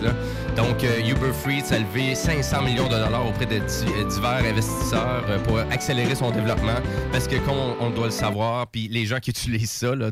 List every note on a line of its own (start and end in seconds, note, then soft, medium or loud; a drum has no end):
0.07 0.41 A1 loud
0.07 0.21 A2 medium
0.07 0.21 E3 medium
0.07 0.21 B3 medium
0.07 0.21 C4 medium
0.07 0.20 E4 medium
0.07 1.15 A4 medium
0.07 0.35 B4 medium
0.07 kick loud
0.07 closed hi-hat medium
0.22 0.35 B3 soft
0.22 0.35 C4 soft
0.22 0.35 E4 soft
0.35 0.48 E3 medium
0.35 0.49 B3 medium
0.35 0.49 C4 medium
0.35 0.48 E4 medium
0.35 0.60 C5 medium
0.35 closed hi-hat medium
0.48 0.81 A1 medium
0.48 0.63 B3 soft
0.48 0.61 C4 soft
0.48 0.62 E4 medium
0.48 kick medium
0.61 1.02 A2 medium
0.61 1.02 E3 medium
0.61 1.03 C4 medium
0.61 1.00 E4 medium
0.61 0.90 C5 medium
0.61 snare medium
0.61 closed hi-hat medium
0.89 1.11 A2 medium
0.89 1.45 D5 loud
0.89 closed hi-hat medium
1.02 1.16 B3 soft
1.02 1.16 C4 soft
1.02 1.16 E4 soft
1.02 snare soft
1.15 1.38 D2 medium
1.15 1.29 D3 medium
1.15 2.23 F#3 medium
1.15 1.29 A3 medium
1.15 1.29 D4 medium
1.15 1.28 F#4 medium
1.15 kick loud
1.15 closed hi-hat medium
1.29 1.42 A3 soft
1.29 1.42 D4 soft
1.29 1.43 F#4 medium
1.42 1.56 D3 medium
1.42 1.57 A3 medium
1.42 1.57 D4 medium
1.42 1.55 F#4 medium
1.42 2.00 F#5 loud
1.42 closed hi-hat medium
1.56 1.70 A3 soft
1.56 1.71 D4 soft
1.56 1.70 F#4 soft
1.71 1.84 D3 medium
1.71 1.83 A3 medium
1.71 1.82 D4 medium
1.71 1.81 F#4 medium
1.71 snare loud
1.71 closed hi-hat medium
1.82 1.97 A3 soft
1.82 1.97 D4 soft
1.82 1.96 F#4 soft
1.96 2.22 D3 medium
1.96 2.22 A3 medium
1.96 2.22 D4 medium
1.96 2.23 F#4 medium
1.96 2.24 E5 medium
1.96 closed hi-hat medium
2.22 2.47 C2 loud
2.22 2.37 C3 medium
2.22 2.37 E3 medium
2.22 2.37 G3 medium
2.22 2.37 D4 medium
2.22 2.36 G4 medium
2.22 2.53 D5 loud
2.22 kick medium
2.22 closed hi-hat medium
2.27 3.05 E4 medium
2.27 3.06 G4 medium
2.37 2.51 G3 soft
2.37 2.51 D4 soft
2.37 2.51 G4 soft
2.51 2.62 G2 medium
2.51 2.65 E3 medium
2.51 2.65 G3 medium
2.51 2.64 D4 medium
2.51 2.63 G4 medium
2.51 2.80 F#5 medium
2.51 kick medium
2.51 closed hi-hat medium
2.65 2.98 A1 medium
2.65 2.78 G3 soft
2.65 2.78 D4 soft
2.65 2.78 G4 medium
2.65 kick medium
2.79 3.06 C3 medium
2.79 3.05 E3 medium
2.79 3.04 G3 medium
2.79 3.05 D4 medium
2.79 3.06 G4 medium
2.79 3.04 E5 medium
2.79 snare medium
2.79 closed hi-hat medium
3.05 3.50 G1 medium
3.05 4.39 G2 medium
3.05 4.39 D3 medium
3.05 3.46 G3 medium
3.05 3.46 B3 medium
3.05 3.46 D4 medium
3.05 4.40 G4 loud
3.05 3.46 A4 medium
3.05 3.60 D5 loud
3.05 kick loud
3.05 closed hi-hat medium
3.33 closed hi-hat medium
3.47 3.59 B3 soft
3.47 3.60 D4 soft
3.47 3.60 A4 medium
3.60 4.26 B1 medium
3.60 3.73 G3 medium
3.60 3.73 B3 medium
3.60 3.74 D4 medium
3.60 3.73 A4 medium
3.60 3.88 C5 medium
3.60 closed hi-hat medium
3.75 3.87 B3 soft
3.75 3.87 D4 soft
3.75 3.87 A4 soft
3.86 4.00 G3 medium
3.86 4.01 B3 medium
3.86 4.00 D4 medium
3.86 4.00 A4 medium
3.86 4.25 D5 loud
3.86 snare loud
3.86 closed hi-hat medium
4.01 4.13 B3 soft
4.01 4.13 D4 soft
4.01 4.14 A4 soft
4.13 4.40 G3 medium
4.13 4.41 B3 medium
4.13 4.41 D4 medium
4.13 4.41 A4 medium
4.13 closed hi-hat medium
4.29 snare soft
4.40 4.73 A1 loud
4.40 4.68 A2 medium
4.40 4.68 E3 medium
4.40 4.68 B3 medium
4.40 4.68 C4 medium
4.40 4.68 E4 medium
4.40 5.48 A4 medium
4.40 4.68 B4 loud
4.40 kick loud
4.40 closed hi-hat medium
4.67 4.82 E3 medium
4.67 4.82 B3 medium
4.67 4.82 C4 medium
4.67 4.81 E4 medium
4.67 4.93 C5 medium
4.67 closed hi-hat medium
4.81 5.14 A1 medium
4.81 4.96 B3 medium
4.81 4.96 C4 soft
4.81 4.95 E4 medium
4.81 kick medium
4.94 5.36 A2 medium
4.94 5.36 E3 medium
4.94 5.37 C4 medium
4.94 5.35 E4 medium
4.94 5.23 C5 medium
4.94 snare loud
4.94 closed hi-hat medium
5.22 5.43 A1 medium
5.22 5.78 D5 loud
5.22 closed hi-hat medium
5.36 5.49 B3 soft
5.36 5.49 C4 soft
5.36 5.49 E4 medium
5.36 snare soft
5.49 5.70 D2 medium
5.49 5.62 D3 medium
5.49 6.56 F#3 medium
5.49 5.62 A3 medium
5.49 5.62 D4 medium
5.49 5.61 F#4 medium
5.49 kick loud
5.49 closed hi-hat medium
5.63 5.76 A3 soft
5.63 5.76 D4 medium
5.63 5.76 F#4 medium
5.76 5.90 D3 soft
5.76 5.90 A3 medium
5.76 5.90 D4 medium
5.76 5.90 F#4 medium
5.76 6.32 F#5 medium
5.76 closed hi-hat medium
5.91 6.04 A3 soft
5.91 6.04 D4 soft
5.91 6.03 F#4 soft
6.03 6.17 D3 medium
6.03 6.17 A3 medium
6.03 6.18 D4 medium
6.03 6.17 F#4 medium
6.03 snare loud
6.03 closed hi-hat medium
6.18 6.30 A3 soft
6.18 6.31 D4 soft
6.18 6.31 F#4 soft
6.30 6.57 D3 soft
6.30 6.57 A3 medium
6.30 6.57 D4 medium
6.30 6.58 F#4 medium
6.30 6.56 E5 medium
6.30 closed hi-hat medium
6.46 snare soft
6.57 6.79 C2 loud
6.57 6.84 C3 medium
6.57 6.84 E3 medium
6.57 6.84 G3 medium
6.57 6.84 D4 medium
6.57 7.38 E4 medium
6.57 6.84 G4 medium
6.57 6.85 D5 medium
6.57 kick loud
6.57 closed hi-hat medium
6.84 6.95 G2 medium
6.84 6.98 E3 medium
6.84 6.98 G3 medium
6.84 6.98 D4 medium
6.84 6.98 G4 medium
6.84 7.10 C5 medium
6.84 kick medium
6.84 closed hi-hat medium
6.98 7.30 C2 medium
6.98 7.12 G3 soft
6.98 7.12 D4 soft
6.98 7.12 G4 medium
6.98 kick medium
7.10 7.38 C3 medium
7.10 7.38 E3 medium
7.10 7.38 G3 medium
7.10 7.39 D4 medium
7.10 7.39 G4 medium
7.10 7.35 B4 medium
7.10 snare medium
7.10 closed hi-hat medium
7.38 7.60 G1 medium
7.38 8.33 G2 medium
7.38 8.33 D3 loud
7.38 7.79 G3 medium
7.38 7.79 B3 medium
7.38 7.79 D4 medium
7.38 8.33 G4 medium
7.38 8.33 A4 medium
7.38 7.78 A4 medium
7.38 kick loud
7.38 closed hi-hat medium
7.79 7.91 B3 soft
7.79 7.92 D4 soft
7.79 7.92 A4 soft
7.91 8.05 G3 soft
7.91 8.05 B3 medium
7.91 8.05 D4 medium
7.91 8.04 A4 medium
8.05 8.18 B3 soft
8.05 8.19 D4 soft
8.05 8.18 A4 medium
8.19 8.32 G3 medium
8.19 8.32 B3 medium
8.19 8.32 D4 medium
8.19 8.30 A4 medium
8.19 8.33 E5 medium